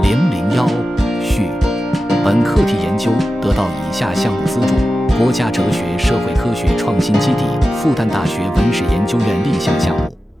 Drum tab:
SH |x-xxx-xxx-xxx-xx|x-xxx-xxx-xxx-x-|x-xxx-xxx-xxx-x-|x-xxx-xxx-x-----|
SD |----o-------o---|----o-------o-o-|----o-------o-o-|----o-------o---|
T1 |----------------|----------------|----------------|-------------o--|
T2 |----------------|----------------|----------------|--------------o-|
FT |----------------|----------------|----------------|---------------o|
BD |o-----o-o-o-----|o-----o-------o-|o-----o-o-o-----|o-----o-o-------|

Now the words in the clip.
零零幺序，本课题研究得到以下项目资助：国家哲学社会科学创新基地复旦大学文史研究院立项项目